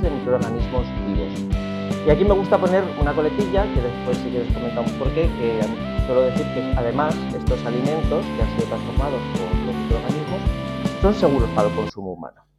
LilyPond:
<<
  \new Staff \with { instrumentName = "Glockenspiel" } { \time 4/4 \key d \mixolydian \tempo 4 = 161 r1 | r1 | r1 | r1 |
r1 | b''2 a''4 c'''8 d'''8~ | d'''2.~ d'''8 b''8~ | b''2 a''4 c'''4 | }
  \new Staff \with { instrumentName = "Trumpet" } { \time 4/4 \key d \mixolydian g'8 fis'4 e'2 r8 | e''4 d''4 b'4 b'8 d''8 | c''8 b'4 a'8 g'4. r8 | e''4 d''4 bes'4 bes'16 d''16 e''8~ |
e''2~ e''8 fis'16 g'16 g'8 g'8 | d''4 d''4 c''4. r8 | b'4 a'8. g'16 fis'8 fis'16 g'16 g'4 | d''4 d''4 c''4 c''8. c''16 | }
  \new Staff \with { instrumentName = "Overdriven electric guitar" } { \time 4/4 \key d \mixolydian <g, d g>8 <g, d>8 <g, d>8 <g, d g>8 <c g c'>8 <c g>8 <c g c'>8 <c g>8 | <g, d g b d'>4. <g, d g b d'>4. <g, d g b d'>4 | <c g c' d'>4. <c g c' d'>4. <c g c' d'>4 | <d f bes d'>4. <d f bes d'>4. <d f bes d'>8 <c g c' e'>8~ |
<c g c' e'>4 <c g c' e'>4. <c g c' e'>4 r8 | <d a c' fis'>8 <d a c' fis'>8 <d a c' fis'>8 <d a c' fis'>8 <d a c' fis'>8 <d a c' fis'>8 <d a c' fis'>8 <d a c' fis'>8 | <d a c' fis'>8 <d a c' fis'>8 <d a c' fis'>8 <d a c' fis'>8 <d a c' fis'>8 <d a c' fis'>8 <d a c' fis'>8 <c e a c' e'>8 | <c e a c' e'>8 <c e a c' e'>8 <c e a c' e'>8 <c e a c' e'>8 <c e a c' e'>8 <c e a c' e'>8 <c e a c' e'>8 <c e a c' e'>8 | }
  \new Staff \with { instrumentName = "Overdriven electric guitar" } { \time 4/4 \key d \mixolydian <d g b d'>8 r4 <d g b d'>8 r8 <c g c' e'>8 r4 | <g, d g b d'>2~ <g, d g b d'>8 <g, d g b d'>8 <g, d g b d'>4 | <c g c' d'>2~ <c g c' d'>8 <c g c' d'>8 <c g c' d'>4 | <d f bes d'>2~ <d f bes d'>8 <d f bes d'>8 <d f bes d'>8 <c g c' e'>8~ |
<c g c' e'>2 <c g c' e'>8 <c g c' e'>4 r8 | <d a c' fis'>8 <d a c' fis'>8 <d a c' fis'>8 <d a c' fis'>8 <d a c' fis'>8 <d a c' fis'>8 <d a c' fis'>8 <d a c' fis'>8 | <d a c' fis'>8 <d a c' fis'>8 <d a c' fis'>8 <d a c' fis'>8 <d a c' fis'>8 <d a c' fis'>8 <d a c' fis'>8 <c e a c' e'>8 | <c e a c' e'>8 <c e a c' e'>8 <c e a c' e'>8 <c e a c' e'>8 <c e a c' e'>8 <c e a c' e'>8 <c e a c' e'>8 <c e a c' e'>8 | }
  \new Staff \with { instrumentName = "Picked electric bass" } { \clef bass \time 4/4 \key d \mixolydian g,4. g,16 r16 c,8 g,4. | g,4. g8 g,2 | c,8 c,4 c8 c,2 | d,4. d8 d,4. c,8~ |
c,8 c,4 c8 c,4 c,8 d,8 | d,4. d,4 a,,4. | d,4. d,4 d4 c,8~ | c,4. c,4 e,4. | }
  \new DrumStaff \with { instrumentName = "Drums" } \drummode { \time 4/4 <hho bd>8 hho8 <hho sn>8 <hho bd>8 bd8 bd8 bd8 sn8 | <cymc bd>8 hho8 <hho sn>8 <hho bd>8 <hho bd>8 hho8 <hho sn>8 hho8 | <hho bd>8 hho8 <hho sn>8 <hho bd>8 <hho bd>8 hho16 sn16 <hho sn>8 hho8 | <hho bd>8 hho8 <hho sn>8 <hho bd>8 <hho bd>8 hho8 <hho sn>8 hho8 |
<hho bd>8 hho8 <hho sn>8 hho8 <hho bd>8 hho8 <hho sn>8 sn8 | <cymc bd>8 hho8 <hho sn>8 <hho bd>8 hho8 <hho bd>8 <hho sn>8 hho8 | <hho bd>8 hho8 <hho sn>8 <hho bd>8 hho8 <hho bd>8 <hho sn>8 hho8 | <hho bd>8 <hho sn>8 <hho sn>8 <hho bd>8 hho8 <hho bd>8 <hho sn>8 hho16 sn16 | }
>>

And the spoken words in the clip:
de microorganismos vivos. Y aquí me gusta poner una coletilla, que después si quieres comentar un porqué, que suelo decir que además estos alimentos que han sido transformados por los microorganismos son seguros para el consumo humano.